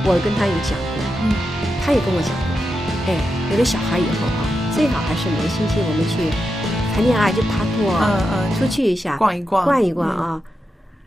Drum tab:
CC |--------|x-------|-------x|--------|
HH |o-o-o-o-|--o-o-o-|o-o-o-o-|--o-o-o-|
SD |--o---o-|--o---o-|--o---o-|--o---o-|
BD |o---o---|o--oo--o|o---o--o|---oo--o|

CC |--------|x-------|--------|
HH |o-o-o-o-|--o-o-o-|o-o-o-o-|
SD |--o---o-|--o---o-|--o---o-|
BD |o---o---|o--oo--o|o---o---|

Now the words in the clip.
我跟他有讲过，嗯，他也跟我讲过，哎，有了小孩以后哈，最好还是每个星期我们去谈恋爱就帕托，嗯嗯，出去一下，逛一逛，逛一逛啊。